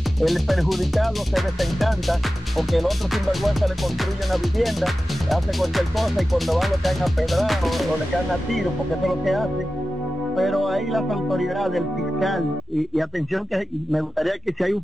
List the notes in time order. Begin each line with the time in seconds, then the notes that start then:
0.05 kick, closed hi-hat, shekere
0.17 D2, closed hi-hat, shekere
0.28 D2, open hi-hat, shekere
0.39 D2, closed hi-hat, shekere
0.49 kick, open hi-hat, shekere
0.60 D2, closed hi-hat, shekere
0.71 D2, open hi-hat, shekere
0.82 D2, closed hi-hat, shekere
0.93 kick, closed hi-hat, shekere
1.04 B1, closed hi-hat, shekere
1.15 B1, open hi-hat, shekere
1.26 B1, closed hi-hat, shekere
1.37 kick, clap, closed hi-hat, shekere
1.48 B1, closed hi-hat, shekere
1.59 A1, open hi-hat, mid tom, shekere
1.70 B1, closed hi-hat, mid tom, shekere
1.81 kick, closed hi-hat, shekere
1.91 B1, closed hi-hat, shekere
2.03 B1, open hi-hat, shekere
2.13 B1, closed hi-hat, shekere
2.25 kick, clap, closed hi-hat, shekere
2.36 B1, closed hi-hat, shekere
2.46 B1, open hi-hat, shekere
2.57 B1, closed hi-hat, shekere
2.68 kick, closed hi-hat, shekere
2.79 B1, closed hi-hat, shekere
2.90 B1, open hi-hat, shekere
3.01 B1, closed hi-hat, shekere
3.12 kick, clap, closed hi-hat, shekere
3.23 B1, closed hi-hat, shekere
3.34 A1, open hi-hat, mid tom, shekere
3.45 B1, closed hi-hat, mid tom, shekere
3.56 kick, closed hi-hat, shekere
3.67 B1, closed hi-hat, shekere
3.78 B1, open hi-hat, mid tom, shekere
3.89 B1, closed hi-hat, shekere
4.00 kick, clap, open hi-hat, shekere
4.11 B1, closed hi-hat, shekere
4.22 B1, open hi-hat, shekere
4.33 B1, closed hi-hat, shekere
4.44 kick, closed hi-hat, shekere
4.55 E2, closed hi-hat, shekere
4.66 E2, open hi-hat, shekere
4.77 E2, closed hi-hat, shekere
4.88 kick, clap, closed hi-hat, shekere
4.98 E2, closed hi-hat, shekere
5.09 D2, open hi-hat, mid tom, shekere
5.20 E2, closed hi-hat, mid tom, shekere
5.31 kick, closed hi-hat, shekere
5.42 E2, closed hi-hat, shekere
5.53 E2, open hi-hat, shekere
5.64 E2, closed hi-hat, shekere
5.75 kick, clap, closed hi-hat, shekere
5.86 E2, closed hi-hat, shekere
5.97 E2, open hi-hat, shekere
6.08 E2, closed hi-hat, shekere
6.19 kick, closed hi-hat, shekere
6.30 E2, closed hi-hat, shekere
6.40 E2, open hi-hat, shekere
6.52 E2, closed hi-hat, shekere
6.63 kick, clap, closed hi-hat, shekere
6.73 E2, closed hi-hat, shekere
6.85 D2, open hi-hat, mid tom, shekere
6.96 E2, closed hi-hat, mid tom, shekere
7.06 kick, closed hi-hat, shekere
7.17 E2, closed hi-hat, shekere
7.28 E2, open hi-hat, mid tom, shekere
7.39 E2, closed hi-hat, shekere
7.50 kick, snare, clap, open hi-hat, shekere
7.61 E2, snare, closed hi-hat, shekere
7.72 E2, open hi-hat, shekere
7.80 E2, snare, closed hi-hat, shekere
7.94 impact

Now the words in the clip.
el perjudicado se desencanta porque el otro sinvergüenza le construye una vivienda, hace cualquier cosa y cuando van lo caen a pedra o, le caen a tiro, porque eso es lo que hacen. Pero ahí las autoridades, el fiscal, y, atención que me gustaría que si hay un